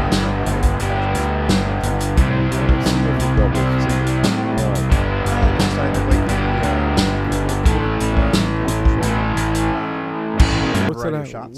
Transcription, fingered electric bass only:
Already playing: G1
0.12 G1
0.47 G1
0.81 G1
1.14 D2
1.48 G1
1.83 G1
2.17 C2
2.52 C2
2.86 C2
3.19 C2
3.54 C2
3.88 C2
4.23 A2
4.57 C2
4.91 G1
5.25 G1
5.59 G1
5.95 G1
6.28 G1
6.63 D2
6.96 G1
7.30 G1
7.66 A1
8.01 A1
8.34 A1
8.68 A1
9.02 A1
9.36 A1
10.40 A1
10.74 G2

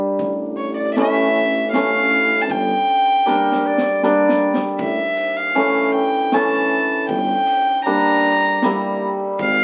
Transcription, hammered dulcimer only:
Already playing: G3
0.97 E3 A3 C#4
1.74 E3 A3 C#4
3.26 G3 A#3 D4
4.03 G3 A#3 D4
5.55 E3 A3 C#4
6.33 E3 A3 C#4
7.86 G3 A#3 D4
8.64 G3 A#3 E4

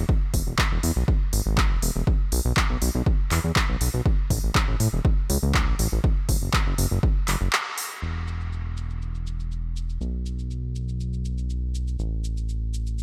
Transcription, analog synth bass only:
0.34 E1
0.47 E1
0.71 E1
0.83 E2
0.96 B1
1.33 G#1
1.46 G#1
1.71 E1
1.82 E1
1.95 E1
2.32 B1
2.45 B1
2.70 B1
2.82 B1
2.95 B1
3.31 E2
3.44 E2
3.69 B1
3.81 B1
3.94 B1
4.30 A1
4.43 A1
4.68 A1
4.80 A2
4.93 E1
5.30 C#2
5.43 C#2
5.67 A1
5.79 A1
5.92 A1
6.29 F#1
6.42 F#1
6.67 F#1
6.78 F#1
6.91 F#1
7.28 F#1
7.41 F#1
8.02 E1
10.01 B1
11.99 A1

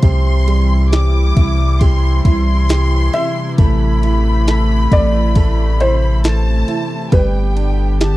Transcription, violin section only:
0.02 C6
0.91 D6
1.80 C6
2.25 C6
3.58 B5
6.24 A5
7.12 G5
8.00 A5

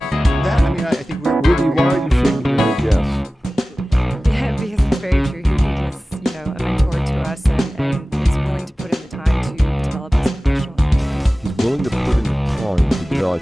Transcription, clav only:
0.26 C#3 G#3
0.59 C#4 E4
1.25 B3 C#4 E4
1.59 C#4 E4
1.79 C#3 G#3
1.92 C#4 E4
2.25 C#3 G#3
2.59 B3 C#4 E4
2.79 C#4 E4

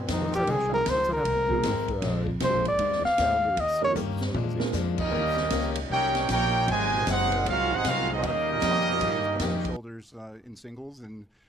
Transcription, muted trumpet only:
Already playing: C4
0.12 D#4
0.35 G4
0.50 G#4
0.74 A#4
0.89 C5
1.13 A#4
2.43 C5
2.68 D5
3.05 F5
3.60 D#5
3.84 C#5

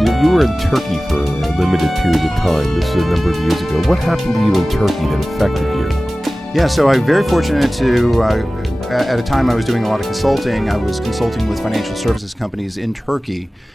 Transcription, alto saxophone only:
0.05 F#5
0.39 E5
0.74 D5
1.43 F#5
2.47 A4
3.84 C5
4.03 B4
4.54 A4
4.71 G4
5.23 A4
6.60 C5
6.94 B4
9.34 E4
9.68 G4
10.01 A4
10.35 B4
10.59 G4
10.82 F#4
11.05 A4
11.38 E4
11.73 D4

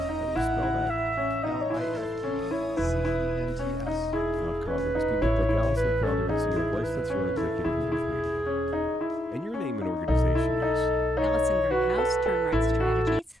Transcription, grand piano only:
0.09 D#4
0.35 E4
0.62 E4
1.17 C#4
1.44 D#4
1.70 E4
2.24 C#4
2.51 E4
2.77 E4
3.05 E4
3.59 C#4
3.86 D#4
4.13 E4
4.67 C#4
4.95 D#4
5.22 E4
5.49 E4
6.03 C#4
6.29 D#4
6.56 E4
7.10 C#4
7.37 E4
7.64 E4
7.92 E4
8.46 C#4
8.73 D#4
9.01 E4
9.54 C#4
9.81 D#4
10.08 D#4
10.35 E4
10.62 D#4
11.17 D#4
11.71 F#4
11.98 A4
12.26 A4
12.53 E4
12.80 F#4
13.07 E4

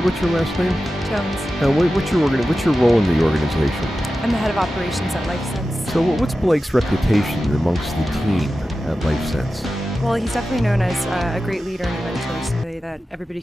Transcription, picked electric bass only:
Already playing: C1
0.23 G1
0.55 G1
0.85 G1
1.17 G1
1.49 G1
1.80 G1
2.11 D1
2.43 D1
2.74 C1
3.05 C1
3.36 C1
3.68 C1
3.99 C1
4.30 C1
4.62 C1
5.25 C1
5.56 C1
5.88 D#1
6.19 C1
6.81 C1
7.13 D1
7.44 C1
7.76 D#1
8.07 D1
8.39 C1
8.70 C1
9.01 D#1
9.32 C1
9.64 G1
9.96 C1
10.26 A#1
10.59 A#1
10.90 C2
11.21 A#1
11.83 A#1
12.16 C2
12.47 A#1

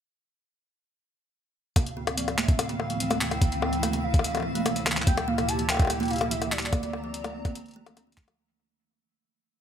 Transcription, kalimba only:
1.76 C3
1.97 D3
2.17 F3
2.38 A3
2.48 C3
2.69 D3
2.90 F3
3.10 A3
3.21 C3
3.42 D3
3.62 F3
3.83 A3
3.93 C3
4.14 D3
4.35 F3
4.55 A3
4.66 C3
4.86 D3
5.07 G3
5.28 A#3
5.38 C3
5.59 E3
5.79 G3
6.00 A#3
6.10 C3
6.31 E3
6.52 G3
6.73 A#3
6.83 D3
7.04 F3
7.24 A3
7.45 A#3
7.55 D3
7.76 A3
7.86 A#3
7.97 D4
8.07 D3
8.17 A3
8.28 F3

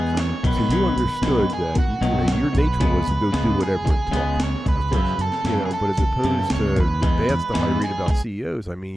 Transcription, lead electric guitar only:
Already playing: G#4
0.19 C#5
0.47 B4
1.53 G#4
1.78 F#4
2.32 C#5
2.59 B4
3.63 G#4
3.91 G#4
4.43 C#5
4.68 B4
5.21 A4
5.65 G#4
5.73 A4
6.53 C#5
6.80 B4
7.84 G#4
8.11 G#4

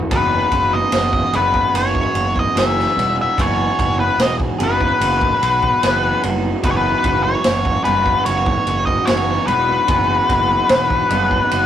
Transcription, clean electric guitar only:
Already playing: F#4
0.10 F#3 B3 D#4 G#4
1.33 F#3 B3 D#4 G#4
2.55 F#3 B3 D#4 G#4
3.37 F#3 B3 D#4 G#4
4.58 F#3 B3 D#4 G#4
5.81 F#3 B3 D#4 G#4
6.63 F#3 B3 D#4 G#4
7.84 F#3 B3 D#4 G#4
9.06 F#3 B3 D#4 G#4
9.86 F#3 B3 D#4 G#4
11.09 F#3 B3 D#4 G#4

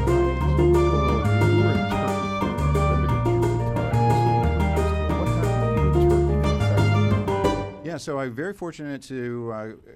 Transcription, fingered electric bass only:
Already playing: C2
0.40 D2
1.24 G#2
1.75 G2
2.58 D2
3.08 A#1
3.92 A#2
4.43 D#2
5.26 A#1
5.76 D2
6.60 G#2
7.11 G2
7.44 G1

